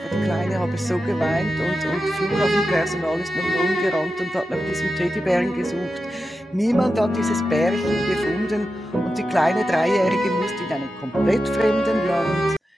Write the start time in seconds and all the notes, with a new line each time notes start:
Already playing: E2 E3 B3 C#4 E4 C#5
0.11 G#1 G#2 G#3 F#4 B4
0.49 B3
0.84 A#3
1.03 B3
1.20 D#2 D#3 G3 D#4 A#4
1.95 G4
2.31 D#2 D#3 G#3 B3 G#4 A#4
2.68 F#4
3.06 F#4
3.42 E2 F#3 E4 G#4
4.15 F#4
4.53 D#2 D#3 G3 D#4 A#4
5.26 B3
5.62 G3 C#4 D#4 A#4
6.65 B3
6.72 F#1 F#2 G#3 A#3 F#4 C#5
7.11 E4
7.48 F#4
7.68 G#4
7.82 C#2 C#3 G#3 B3 E4 G#4 C#5
8.22 F#4
8.92 B1 B2 F#3 B3 D#4 B4
9.30 F#4
9.68 A#4
9.86 B4
9.98 E4
10.03 B1 B2 G#3 D#4 B4
10.42 G#4
11.14 C#2 C#3 G#3 C#4 F4 C#5
11.51 C#4
11.89 F4
12.07 G4
12.24 D#2 D#3 G3 D#4 C#5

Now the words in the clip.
Die Kleine habe so geweint und, und Flughafenpersonal ist noch rumgerannt und hat nach diesem Teddybären gesucht. Niemand hat dieses Bärchen gefunden und die kleine Dreijährige musste in einem komplett fremden Land,